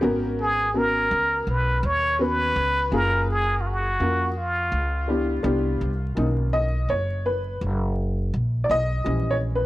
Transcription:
0.01 1.07 G#1 medium
0.01 0.63 B3 medium
0.01 0.64 C#4 medium
0.01 0.64 F#4 medium
0.01 0.64 A#4 loud
0.41 0.79 G#4 loud
0.74 1.77 B3 medium
0.74 1.78 C#4 medium
0.74 1.78 F#4 medium
0.74 1.78 A#4 medium
0.74 1.48 A#4 loud
1.11 1.45 C#2 loud
1.47 1.81 B1 medium
1.47 1.87 B4 loud
1.83 2.52 D#2 loud
1.83 2.25 C#5 loud
2.19 2.91 B3 medium
2.19 2.90 C#4 medium
2.19 2.92 F#4 medium
2.19 2.92 B4 medium
2.23 2.95 B4 loud
2.56 2.90 C#2 loud
2.91 3.96 F#1 medium
2.91 3.82 A#3 medium
2.91 3.82 C#4 medium
2.91 3.82 F4 medium
2.91 3.83 G#4 medium
2.91 3.29 A#4 loud
3.31 3.63 G#4 loud
3.61 3.68 F4 medium
3.66 4.39 F#4 loud
4.00 4.69 F2 medium
4.00 4.28 A#3 medium
4.00 4.28 C#4 medium
4.00 4.28 F4 medium
4.00 4.29 A#4 medium
4.38 5.09 F4 medium
4.72 5.41 C#2 loud
5.08 5.36 B3 medium
5.08 5.37 D4 medium
5.08 5.37 E4 medium
5.08 5.37 G4 medium
5.43 5.79 C2 loud
5.43 5.89 B3 medium
5.43 5.89 D4 medium
5.43 5.89 E4 medium
5.43 5.90 G4 medium
5.81 6.15 C2 medium
6.15 6.85 B1 loud
6.15 6.67 D#3 medium
6.15 6.68 A#3 soft
6.15 6.68 C#4 medium
6.15 6.26 D#4 medium
6.53 6.90 D#5 medium
6.89 7.57 F#1 medium
6.89 7.27 C#5 loud
7.26 7.59 B4 medium
7.61 8.30 F#1 medium
8.34 8.68 A#1 medium
8.64 8.70 D5 medium
8.70 9.04 B1 medium
8.70 9.32 D#5 loud
9.04 9.65 A#1 loud
9.04 9.65 E3 medium
9.04 9.65 G3 soft
9.04 9.65 C#4 medium
9.31 9.36 C#5 medium
9.55 9.65 B4 medium

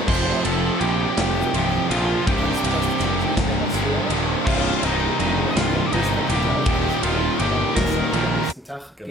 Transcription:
0.07 0.32 F1 medium
0.07 0.44 F2 loud
0.07 0.44 C3 loud
0.07 0.45 F3 loud
0.07 0.42 C5 medium
0.07 0.42 C6 loud
0.07 kick loud
0.07 crash loud
0.44 0.69 F1 medium
0.44 0.80 F2 loud
0.44 0.81 C3 loud
0.44 0.81 F3 loud
0.44 0.78 A4 medium
0.44 0.82 A5 medium
0.44 ride medium
0.80 1.05 A#1 loud
0.80 1.53 F2 loud
0.80 1.53 C3 loud
0.80 1.54 F3 loud
0.80 1.86 G4 medium
0.80 1.94 G5 loud
0.80 ride medium
1.17 1.42 F1 loud
1.17 snare loud
1.17 ride loud
1.54 1.78 C1 medium
1.54 1.90 F2 medium
1.54 1.90 C3 medium
1.54 1.91 F3 loud
1.54 ride medium
1.90 2.14 A#1 loud
1.90 2.25 F2 medium
1.90 2.25 C3 loud
1.90 2.26 F3 loud
1.90 2.24 F4 medium
1.90 2.28 F5 medium
1.90 ride medium
2.27 2.51 C1 loud
2.27 2.62 C2 loud
2.27 2.62 G2 loud
2.27 2.63 C3 loud
2.27 3.33 G4 medium
2.27 3.33 G5 medium
2.27 kick loud
2.27 ride loud
2.63 2.88 C1 medium
2.63 3.00 C2 loud
2.63 2.99 G2 loud
2.63 3.01 C3 loud
2.63 ride medium
3.00 3.24 F1 medium
3.00 3.72 C2 loud
3.00 3.72 G2 loud
3.00 3.72 C3 loud
3.00 ride medium
3.37 3.61 C1 medium
3.37 kick medium
3.37 snare loud
3.37 ride loud
3.73 3.98 G1 medium
3.73 4.09 C2 medium
3.73 4.09 G2 loud
3.73 4.10 C3 medium
3.73 ride medium
4.10 4.34 D#1 medium
4.10 4.45 C2 medium
4.10 4.45 G2 medium
4.10 4.45 C3 medium
4.10 ride medium
4.46 4.71 C1 loud
4.46 4.82 C2 loud
4.46 4.83 G2 loud
4.46 4.84 C3 loud
4.46 4.81 F4 medium
4.46 4.84 F5 loud
4.46 kick loud
4.46 crash loud
4.83 5.07 C1 medium
4.83 5.19 C2 medium
4.83 5.20 G2 loud
4.83 5.20 C3 loud
4.83 5.18 D#4 medium
4.83 5.19 D#5 medium
4.83 ride medium
5.20 5.44 F1 loud
5.20 5.92 C2 loud
5.20 5.93 G2 loud
5.20 5.94 C3 loud
5.20 5.48 D#4 medium
5.20 5.49 D#5 medium
5.20 ride medium
5.51 5.57 D#5 medium
5.56 5.80 C1 loud
5.56 5.85 F4 medium
5.56 5.87 F5 loud
5.56 snare loud
5.56 ride loud
5.86 5.92 D5 medium
5.93 6.17 G1 medium
5.93 6.28 C2 medium
5.93 6.28 G2 medium
5.93 6.29 C3 loud
5.93 6.28 D#4 medium
5.93 6.27 D#5 loud
5.93 ride medium
6.28 6.54 D#1 medium
6.28 6.64 C2 medium
6.28 6.64 G2 medium
6.28 6.64 C3 loud
6.28 6.99 G4 medium
6.28 7.03 G5 loud
6.28 ride medium
6.66 6.90 D#1 medium
6.66 7.02 D#2 loud
6.66 7.02 A#2 loud
6.66 7.02 D#3 loud
6.66 kick loud
6.66 ride loud
7.03 7.27 D#1 medium
7.03 7.39 D#2 medium
7.03 7.39 A#2 loud
7.03 7.39 D#3 loud
7.03 7.38 F4 medium
7.03 7.39 F5 loud
7.03 ride medium
7.39 7.64 G1 medium
7.39 8.12 D#2 loud
7.39 8.12 A#2 loud
7.39 8.13 D#3 loud
7.39 7.74 G4 medium
7.39 7.77 G5 loud
7.39 ride medium
7.76 8.01 D#1 loud
7.76 8.53 A#4 medium
7.76 8.53 A#5 loud
7.76 kick medium
7.76 snare loud
7.76 ride loud
8.13 8.37 A#1 medium
8.13 8.49 D#2 medium
8.13 8.50 A#2 loud
8.13 8.50 D#3 loud
8.13 ride medium
8.49 8.53 E1 loud
8.49 8.53 D#2 medium
8.49 ride medium

